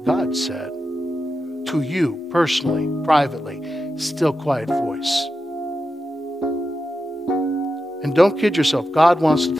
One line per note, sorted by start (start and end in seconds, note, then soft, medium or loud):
0.07 2.34 C4 medium
0.07 2.34 F4 medium
0.07 0.15 F#4 medium
0.07 2.35 D#5 medium
0.15 2.38 G#4 medium
2.66 4.65 D#3 medium
2.66 4.65 C4 medium
2.66 4.65 D#4 medium
2.66 4.66 G#4 medium
2.66 4.66 D#5 medium
4.68 6.38 C#4 medium
4.68 6.39 F4 medium
4.68 6.39 G#4 medium
4.68 6.40 F5 medium
6.42 7.27 C#4 medium
6.42 7.29 F4 medium
6.42 7.29 G#4 medium
6.42 7.29 F5 medium
7.28 9.26 C#4 medium
7.28 9.27 F#4 medium
7.28 9.27 A#4 medium
7.28 9.27 F#5 medium
9.30 9.58 C4 medium
9.30 9.58 F4 medium
9.30 9.58 G#4 medium
9.30 9.58 D#5 medium